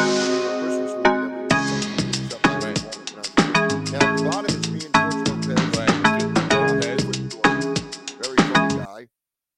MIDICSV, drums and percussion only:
0, 0, Header, 1, 2, 480
1, 0, Start_track
1, 0, Key_signature, 4, "minor"
1, 0, Tempo, 625000
1, 1159, Time_signature, 4, 2, 24, 8
1, 6798, End_track
2, 0, Start_track
2, 0, Title_t, "Drums"
2, 1154, Note_on_c, 9, 82, 71
2, 1158, Note_on_c, 9, 36, 127
2, 1158, Note_on_c, 9, 42, 76
2, 1158, Note_on_c, 9, 49, 102
2, 1231, Note_off_c, 9, 82, 0
2, 1235, Note_off_c, 9, 36, 0
2, 1235, Note_off_c, 9, 42, 0
2, 1235, Note_off_c, 9, 49, 0
2, 1285, Note_on_c, 9, 82, 54
2, 1362, Note_off_c, 9, 82, 0
2, 1398, Note_on_c, 9, 42, 66
2, 1399, Note_on_c, 9, 82, 48
2, 1474, Note_off_c, 9, 42, 0
2, 1476, Note_off_c, 9, 82, 0
2, 1524, Note_on_c, 9, 36, 92
2, 1528, Note_on_c, 9, 82, 81
2, 1601, Note_off_c, 9, 36, 0
2, 1605, Note_off_c, 9, 82, 0
2, 1637, Note_on_c, 9, 82, 80
2, 1639, Note_on_c, 9, 42, 79
2, 1713, Note_off_c, 9, 82, 0
2, 1716, Note_off_c, 9, 42, 0
2, 1769, Note_on_c, 9, 82, 52
2, 1846, Note_off_c, 9, 82, 0
2, 1877, Note_on_c, 9, 82, 54
2, 1879, Note_on_c, 9, 38, 122
2, 1881, Note_on_c, 9, 42, 46
2, 1885, Note_on_c, 9, 37, 103
2, 1954, Note_off_c, 9, 82, 0
2, 1956, Note_off_c, 9, 38, 0
2, 1958, Note_off_c, 9, 42, 0
2, 1962, Note_off_c, 9, 37, 0
2, 2005, Note_on_c, 9, 82, 70
2, 2082, Note_off_c, 9, 82, 0
2, 2118, Note_on_c, 9, 36, 95
2, 2118, Note_on_c, 9, 42, 76
2, 2122, Note_on_c, 9, 82, 78
2, 2195, Note_off_c, 9, 36, 0
2, 2195, Note_off_c, 9, 42, 0
2, 2198, Note_off_c, 9, 82, 0
2, 2244, Note_on_c, 9, 82, 60
2, 2321, Note_off_c, 9, 82, 0
2, 2360, Note_on_c, 9, 42, 59
2, 2437, Note_off_c, 9, 42, 0
2, 2488, Note_on_c, 9, 82, 93
2, 2565, Note_off_c, 9, 82, 0
2, 2596, Note_on_c, 9, 38, 118
2, 2600, Note_on_c, 9, 42, 72
2, 2601, Note_on_c, 9, 82, 70
2, 2602, Note_on_c, 9, 37, 91
2, 2673, Note_off_c, 9, 38, 0
2, 2676, Note_off_c, 9, 42, 0
2, 2678, Note_off_c, 9, 82, 0
2, 2679, Note_off_c, 9, 37, 0
2, 2728, Note_on_c, 9, 82, 52
2, 2805, Note_off_c, 9, 82, 0
2, 2840, Note_on_c, 9, 42, 57
2, 2840, Note_on_c, 9, 82, 50
2, 2916, Note_off_c, 9, 42, 0
2, 2917, Note_off_c, 9, 82, 0
2, 2967, Note_on_c, 9, 82, 74
2, 3043, Note_off_c, 9, 82, 0
2, 3078, Note_on_c, 9, 82, 68
2, 3079, Note_on_c, 9, 36, 127
2, 3079, Note_on_c, 9, 42, 74
2, 3154, Note_off_c, 9, 82, 0
2, 3155, Note_off_c, 9, 36, 0
2, 3156, Note_off_c, 9, 42, 0
2, 3207, Note_on_c, 9, 82, 57
2, 3284, Note_off_c, 9, 82, 0
2, 3319, Note_on_c, 9, 42, 66
2, 3322, Note_on_c, 9, 82, 49
2, 3395, Note_off_c, 9, 42, 0
2, 3398, Note_off_c, 9, 82, 0
2, 3444, Note_on_c, 9, 36, 94
2, 3448, Note_on_c, 9, 82, 76
2, 3521, Note_off_c, 9, 36, 0
2, 3525, Note_off_c, 9, 82, 0
2, 3556, Note_on_c, 9, 82, 80
2, 3560, Note_on_c, 9, 42, 82
2, 3633, Note_off_c, 9, 82, 0
2, 3637, Note_off_c, 9, 42, 0
2, 3687, Note_on_c, 9, 82, 52
2, 3764, Note_off_c, 9, 82, 0
2, 3796, Note_on_c, 9, 82, 55
2, 3801, Note_on_c, 9, 42, 47
2, 3873, Note_off_c, 9, 82, 0
2, 3878, Note_off_c, 9, 42, 0
2, 3924, Note_on_c, 9, 82, 66
2, 4001, Note_off_c, 9, 82, 0
2, 4038, Note_on_c, 9, 82, 81
2, 4039, Note_on_c, 9, 36, 92
2, 4039, Note_on_c, 9, 42, 73
2, 4115, Note_off_c, 9, 82, 0
2, 4116, Note_off_c, 9, 36, 0
2, 4116, Note_off_c, 9, 42, 0
2, 4164, Note_on_c, 9, 82, 58
2, 4241, Note_off_c, 9, 82, 0
2, 4280, Note_on_c, 9, 38, 81
2, 4282, Note_on_c, 9, 42, 58
2, 4357, Note_off_c, 9, 38, 0
2, 4358, Note_off_c, 9, 42, 0
2, 4405, Note_on_c, 9, 36, 98
2, 4407, Note_on_c, 9, 82, 92
2, 4481, Note_off_c, 9, 36, 0
2, 4484, Note_off_c, 9, 82, 0
2, 4517, Note_on_c, 9, 38, 122
2, 4519, Note_on_c, 9, 82, 72
2, 4521, Note_on_c, 9, 42, 73
2, 4523, Note_on_c, 9, 37, 93
2, 4594, Note_off_c, 9, 38, 0
2, 4596, Note_off_c, 9, 82, 0
2, 4598, Note_off_c, 9, 42, 0
2, 4600, Note_off_c, 9, 37, 0
2, 4648, Note_on_c, 9, 82, 52
2, 4725, Note_off_c, 9, 82, 0
2, 4760, Note_on_c, 9, 82, 50
2, 4761, Note_on_c, 9, 42, 56
2, 4836, Note_off_c, 9, 82, 0
2, 4837, Note_off_c, 9, 42, 0
2, 4884, Note_on_c, 9, 65, 72
2, 4884, Note_on_c, 9, 82, 72
2, 4888, Note_on_c, 9, 38, 72
2, 4961, Note_off_c, 9, 65, 0
2, 4961, Note_off_c, 9, 82, 0
2, 4964, Note_off_c, 9, 38, 0
2, 4996, Note_on_c, 9, 82, 71
2, 4999, Note_on_c, 9, 36, 123
2, 4999, Note_on_c, 9, 42, 76
2, 5073, Note_off_c, 9, 82, 0
2, 5076, Note_off_c, 9, 36, 0
2, 5076, Note_off_c, 9, 42, 0
2, 5128, Note_on_c, 9, 82, 57
2, 5205, Note_off_c, 9, 82, 0
2, 5239, Note_on_c, 9, 42, 69
2, 5243, Note_on_c, 9, 82, 51
2, 5316, Note_off_c, 9, 42, 0
2, 5319, Note_off_c, 9, 82, 0
2, 5364, Note_on_c, 9, 36, 91
2, 5370, Note_on_c, 9, 82, 81
2, 5441, Note_off_c, 9, 36, 0
2, 5446, Note_off_c, 9, 82, 0
2, 5479, Note_on_c, 9, 82, 78
2, 5480, Note_on_c, 9, 42, 79
2, 5555, Note_off_c, 9, 82, 0
2, 5556, Note_off_c, 9, 42, 0
2, 5611, Note_on_c, 9, 82, 53
2, 5688, Note_off_c, 9, 82, 0
2, 5719, Note_on_c, 9, 82, 54
2, 5720, Note_on_c, 9, 38, 122
2, 5722, Note_on_c, 9, 42, 48
2, 5726, Note_on_c, 9, 37, 98
2, 5796, Note_off_c, 9, 82, 0
2, 5797, Note_off_c, 9, 38, 0
2, 5799, Note_off_c, 9, 42, 0
2, 5803, Note_off_c, 9, 37, 0
2, 5847, Note_on_c, 9, 82, 67
2, 5924, Note_off_c, 9, 82, 0
2, 5959, Note_on_c, 9, 36, 91
2, 5961, Note_on_c, 9, 42, 75
2, 5961, Note_on_c, 9, 82, 79
2, 6036, Note_off_c, 9, 36, 0
2, 6038, Note_off_c, 9, 42, 0
2, 6038, Note_off_c, 9, 82, 0
2, 6085, Note_on_c, 9, 82, 57
2, 6162, Note_off_c, 9, 82, 0
2, 6202, Note_on_c, 9, 42, 58
2, 6279, Note_off_c, 9, 42, 0
2, 6326, Note_on_c, 9, 82, 93
2, 6403, Note_off_c, 9, 82, 0
2, 6438, Note_on_c, 9, 38, 117
2, 6441, Note_on_c, 9, 82, 71
2, 6442, Note_on_c, 9, 42, 70
2, 6444, Note_on_c, 9, 37, 94
2, 6515, Note_off_c, 9, 38, 0
2, 6518, Note_off_c, 9, 82, 0
2, 6519, Note_off_c, 9, 42, 0
2, 6521, Note_off_c, 9, 37, 0
2, 6567, Note_on_c, 9, 82, 50
2, 6644, Note_off_c, 9, 82, 0
2, 6678, Note_on_c, 9, 82, 50
2, 6681, Note_on_c, 9, 42, 57
2, 6755, Note_off_c, 9, 82, 0
2, 6758, Note_off_c, 9, 42, 0
2, 6798, End_track
0, 0, End_of_file